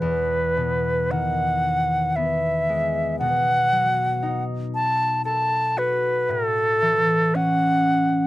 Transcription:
Already playing: harp E5 F#5
0.00 harp E2, flute B4
0.57 harp B2
1.11 harp D#3, flute F#5
2.16 harp B3, flute E5
2.69 harp G#3
3.19 harp B2, flute F#5
3.72 harp F#3
4.23 harp D#4
4.74 flute A5
5.25 harp A4, flute A5
5.77 harp F#4, flute B4
6.29 harp A2, flute A4
6.82 harp E3
7.35 harp C#4, flute F#5

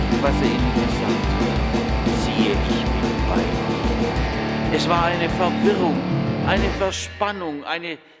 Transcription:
Already playing: distorted electric guitar G2 D3 G3 B3 D4 G4
0.11 picked electric bass G1, distorted electric guitar G2 D3 G3, snare
0.24 picked electric bass G1, distorted electric guitar G2 D3 G3 B3 D4 G4, kick, open hi-hat
0.43 distorted electric guitar G2 D3 G3, snare
0.59 picked electric bass G1, distorted electric guitar G2 D3 G3, kick, open hi-hat
0.74 picked electric bass G1, distorted electric guitar G2 D3 G3, snare
0.83 kick
0.90 picked electric bass G1, distorted electric guitar G2 D3 G3 B3 D4 G4, kick, open hi-hat
1.08 distorted electric guitar G2 D3 G3, snare
1.24 picked electric bass G1, distorted electric guitar G2 D3 G3, kick, open hi-hat
1.40 picked electric bass C#2, distorted electric guitar G2 D3 G3, snare
1.55 picked electric bass D1, distorted electric guitar D2 A2 D3, kick, open hi-hat
1.74 distorted electric guitar D2 A2 D3, snare
1.89 picked electric bass D1, distorted electric guitar D2 A2 D3, kick, open hi-hat
2.06 picked electric bass D1, distorted electric guitar D2 A2 D3, snare
2.13 kick
2.21 picked electric bass D1, distorted electric guitar D2 A2 D3, kick, open hi-hat
2.39 distorted electric guitar D2 A2 D3, snare
2.54 picked electric bass D1, distorted electric guitar D2 A2 D3, kick, open hi-hat
2.70 picked electric bass D1, distorted electric guitar D2 A2 D3, snare
2.86 picked electric bass D1, distorted electric guitar D2 A2 D3, kick, open hi-hat
3.03 distorted electric guitar D2 A2 D3, snare
3.18 picked electric bass D1, distorted electric guitar D2 A2 D3, kick, open hi-hat
3.35 picked electric bass D1, distorted electric guitar D2 A2 D3, snare
3.44 kick
3.52 picked electric bass D1, distorted electric guitar D2 A2 D3, kick, snare
3.67 distorted electric guitar D2 A2 D3, snare
3.84 picked electric bass D1, distorted electric guitar D2 A2 D3, kick, snare
4.00 picked electric bass D1, distorted electric guitar D2 A2 D3, snare
4.15 picked electric bass D1, distorted electric guitar D2 A2 D3, kick, crash
4.32 kick, crash
4.48 crash
4.65 kick, crash
4.81 crash
4.97 kick, crash
5.13 crash
5.29 kick, crash
5.46 crash
5.63 snare
5.78 high tom
5.95 high tom
6.11 mid tom
6.27 mid tom
6.43 floor tom
6.56 picked electric bass D1, distorted electric guitar D2 A2 D3, kick, snare, crash

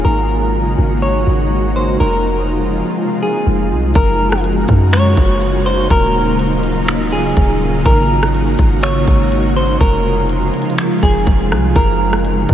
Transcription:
Already playing: ambient pad A#3
0.05 808-style bass G#1, ambient pad C#3 G#3 D#4 F#4, clean electric guitar A#4
0.78 808-style bass G#1
1.02 clean electric guitar C#5
1.27 808-style bass G#1
1.76 clean electric guitar C5
2.00 808-style bass F1, ambient pad C3 F3 G#3 F4, clean electric guitar A#4
3.23 clean electric guitar G#4
3.47 808-style bass F1
3.71 808-style bass C2
3.95 808-style bass F#1, ambient pad C#3 G#3 A#3 D#4 F#4, clean electric guitar A#4, kick, closed hi-hat
4.32 cross-stick
4.44 closed hi-hat
4.68 808-style bass F#2, kick, closed hi-hat
4.93 clean electric guitar C#5, finger snap, closed hi-hat
5.17 808-style bass F#1, kick
5.42 closed hi-hat
5.66 clean electric guitar C5
5.90 808-style bass D#1, ambient pad F#3 F4, clean electric guitar A#4, kick, closed hi-hat
6.39 closed hi-hat
6.64 closed hi-hat
6.88 finger snap, closed hi-hat
7.12 clean electric guitar G#4
7.37 808-style bass D#1, kick, closed hi-hat
7.85 808-style bass G#1, ambient pad G#3 A#3 F#4, clean electric guitar A#4, kick, closed hi-hat
8.23 cross-stick
8.35 closed hi-hat
8.59 808-style bass G#1, kick, closed hi-hat
8.83 clean electric guitar C#5, finger snap, closed hi-hat
9.08 808-style bass G#1, kick
9.32 closed hi-hat
9.56 clean electric guitar C5
9.81 808-style bass F1, ambient pad C3 F3 F4, clean electric guitar A#4, kick, closed hi-hat
10.29 closed hi-hat
10.54 closed hi-hat
10.62 closed hi-hat
10.70 closed hi-hat
10.78 finger snap, closed hi-hat
11.03 808-style bass F1, clean electric guitar G#4, kick
11.27 808-style bass F1, kick, closed hi-hat
11.51 808-style bass C2, cross-stick
11.75 808-style bass F#1, ambient pad C#3 A#3 F#4, clean electric guitar A#4, kick, closed hi-hat
12.13 cross-stick
12.25 closed hi-hat
12.49 808-style bass F#2, kick, closed hi-hat

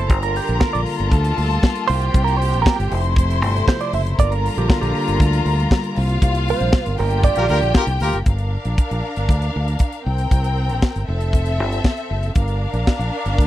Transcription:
Already playing: clean electric guitar C5
0.09 fingered electric bass G1, string section D3 G3 A#3 F4 A#4 A#5, kick, closed hi-hat
0.23 clean electric guitar A#4, closed hi-hat
0.36 clean electric guitar G4, open hi-hat
0.48 fingered electric bass A#1, closed hi-hat
0.60 clean electric guitar A#4, kick, snare
0.73 fingered electric bass A#1, clean electric guitar D5, closed hi-hat
0.86 open hi-hat
0.99 fingered electric bass G1, closed hi-hat
1.11 fingered electric bass D2, string section A4 A5, kick, closed hi-hat
1.24 closed hi-hat
1.38 fingered electric bass D2, open hi-hat
1.51 closed hi-hat
1.63 kick, snare
1.75 closed hi-hat
1.88 fingered electric bass C2, string section C3 G4 G5, clean electric guitar C5, open hi-hat
2.02 closed hi-hat
2.14 fingered electric bass C2, kick, closed hi-hat
2.24 clean electric guitar A#4, closed hi-hat
2.37 clean electric guitar C5
2.42 open hi-hat
2.53 fingered electric bass A#1, closed hi-hat
2.62 clean electric guitar A#4
2.66 kick, snare
2.76 fingered electric bass G1, clean electric guitar G4, closed hi-hat
2.90 fingered electric bass F1, string section F3 A3 E4 C5 C6, open hi-hat
3.04 closed hi-hat
3.16 kick, closed hi-hat
3.30 closed hi-hat
3.42 fingered electric bass G1, open hi-hat
3.56 closed hi-hat
3.68 clean electric guitar C5, kick, snare
3.81 clean electric guitar D5, closed hi-hat
3.93 fingered electric bass F#1, clean electric guitar E5, open hi-hat
4.07 closed hi-hat
4.18 fingered electric bass G1, string section D3 G3 A#3 F4 A#4 A#5, clean electric guitar D5, kick, closed hi-hat
4.32 clean electric guitar A#4, closed hi-hat
4.46 open hi-hat
4.57 fingered electric bass A#1, clean electric guitar G4, closed hi-hat
4.69 clean electric guitar F4, kick, snare
4.81 fingered electric bass A#1, clean electric guitar G4, closed hi-hat
4.94 clean electric guitar G4, open hi-hat
5.08 fingered electric bass G1, closed hi-hat
5.20 fingered electric bass D2, kick, closed hi-hat
5.33 closed hi-hat
5.45 fingered electric bass D2, open hi-hat
5.60 closed hi-hat
5.71 kick, snare
5.84 closed hi-hat
5.95 fingered electric bass C2, string section C3 A#3 F4 F5, open hi-hat
6.09 closed hi-hat
6.22 fingered electric bass C2, kick, closed hi-hat
6.35 closed hi-hat
6.48 clean electric guitar C5, open hi-hat
6.60 fingered electric bass A#1, closed hi-hat
6.73 kick, snare
6.86 fingered electric bass G1, closed hi-hat
6.98 fingered electric bass G1, string section D3 F4 G4 G5, clean electric guitar A#4, open hi-hat
7.10 closed hi-hat
7.24 clean electric guitar D5, kick, closed hi-hat
7.35 fingered electric bass A#1, horn section F4 G4 A#4, closed hi-hat
7.49 fingered electric bass D2, horn section F4 G4 A#4, open hi-hat
7.62 fingered electric bass A#1, closed hi-hat
7.75 horn section F4 G4 A#4, kick, snare
7.87 fingered electric bass C2, closed hi-hat
8.00 fingered electric bass D2, horn section F4 G4 A#4, open hi-hat
8.13 fingered electric bass F#1, closed hi-hat
8.26 fingered electric bass G1, string section D4 A#4 F5, kick, closed hi-hat
8.38 closed hi-hat
8.65 fingered electric bass A#1, closed hi-hat
8.78 kick, closed hi-hat
8.91 fingered electric bass A#1, closed hi-hat
9.16 fingered electric bass G1, closed hi-hat
9.29 fingered electric bass D2, kick, closed hi-hat
9.42 closed hi-hat
9.56 fingered electric bass D2
9.68 closed hi-hat
9.79 kick, closed hi-hat
9.92 closed hi-hat
10.05 fingered electric bass C2, string section C4 A#4 G5
10.18 closed hi-hat
10.31 fingered electric bass C2, kick, closed hi-hat
10.44 closed hi-hat
10.69 fingered electric bass A#1, closed hi-hat
10.82 kick, snare
10.96 fingered electric bass G1, closed hi-hat
11.07 fingered electric bass F1, string section C4 A4 E5
11.21 closed hi-hat
11.33 kick, closed hi-hat
11.46 closed hi-hat
11.60 fingered electric bass G1
11.72 closed hi-hat
11.84 kick, snare
11.97 closed hi-hat
12.11 fingered electric bass F#1
12.23 closed hi-hat
12.35 fingered electric bass G1, string section D4 A#4 F5, kick, closed hi-hat
12.48 closed hi-hat
12.73 fingered electric bass A#1, closed hi-hat
12.87 kick, snare
12.99 fingered electric bass A#1, closed hi-hat
13.26 fingered electric bass G1, closed hi-hat
13.38 fingered electric bass D2, kick, closed hi-hat

